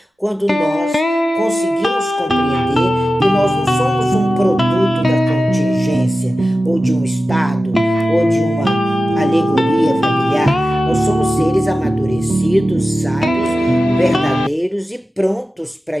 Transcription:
0.49 D4
0.94 E4
1.85 G4
2.29 E2 G4
2.75 B2 A4
3.20 D3 G4
3.66 B2 F#4
4.12 G3
4.58 B2 E4
5.03 B2 D#4
5.48 F#3
5.94 B2
6.39 F#3
6.83 B2
7.29 F#3
7.74 A2 E4
8.19 E3
8.64 G3 G4
9.09 E3
9.55 C4 A4
10.01 E3 G4
10.46 D2 F#4
10.92 A2
11.38 D3
11.84 A2
12.30 F#3
12.77 A2
13.21 E2 D3 G3 B3 E4
13.67 B2
14.12 D3 G4

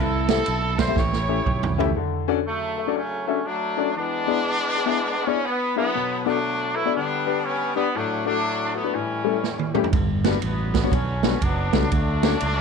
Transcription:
Already playing: C2 C3
0.00 E4 A4
0.28 C4 E4 G4 A4 E5, snare, ride bell
0.46 B1, ride bell
0.78 A4 C5 D5, kick, snare, ride bell
0.88 C4 E4 G4 A4 E5
0.96 A1 A2 E4 G4 C#5, kick, snare
1.13 snare
1.28 C#4 E4 G4 A4 E5
1.46 B1, kick, mid tom
1.63 floor tom
1.78 C#2 C#4 E4 G4 A4 E5, floor tom
1.97 D3
2.28 C#4 D4 F#4 A4 D5
2.46 C#3 F#3 A3
2.78 A4 E5
2.87 C#4 D4 F#4 A4 D5
2.95 F#3 A3 C#4
3.27 C#4 D4 F#4 A4 E5
3.45 F#3 A3 D4
3.77 C#4 D4 F#4 A4 D5
3.95 E3 G#3 B3 D4
4.27 B3 D4 E4 G#4 D5
4.77 G#4 B4
4.86 B3 D4 E4 G#4 E5
5.25 B3 C#4 D4 E4 G#4 D5
5.44 B3
5.75 D3 F#3 B3 D4 E4 G#4 E5
5.95 B2
6.25 F#3 A3 B3 D4 F#4 A4 D5
6.75 E4 A4 B4
6.85 B3 D4 F#4 A4 D5
6.94 D3 G3 B3 D4
7.26 D4 G4 B4
7.43 C#4
7.75 B3 D4 G4 D5
7.94 A2 F#3 A3 D4
8.25 F#3 A3 D4 F#4 A4
8.75 B3 F#4 A4
8.84 D4 F#4 B4
8.94 A2 E3 G3 C#4
9.24 G3 A3 C#4 E4 A4
9.44 snare
9.59 high tom
9.74 G3 A3 C#4 E4 G4, mid tom
9.84 floor tom
9.93 G1 G2, kick, ride bell
10.24 G3 B3 D4 F#4 B4, snare, ride bell
10.42 A1 D3 F#3 B3, ride bell
10.74 F#4 B4, kick, snare, ride bell
10.84 G3 B3 D4 F#4 C#5
10.91 B1 F#3 C#4, kick, ride bell
11.23 G3 B3 D4 F#4 B4, snare, ride bell
11.41 F#1 F#3 B3 D4, kick, ride bell
11.73 C#2 G3 B3 D4 F#4 A4, kick, snare, ride bell
11.91 D2 D3 F#3 A3 D4, kick, ride bell
12.23 A3 C#4 D4 F#4 C#5, snare, ride bell
12.40 C#2, ride bell

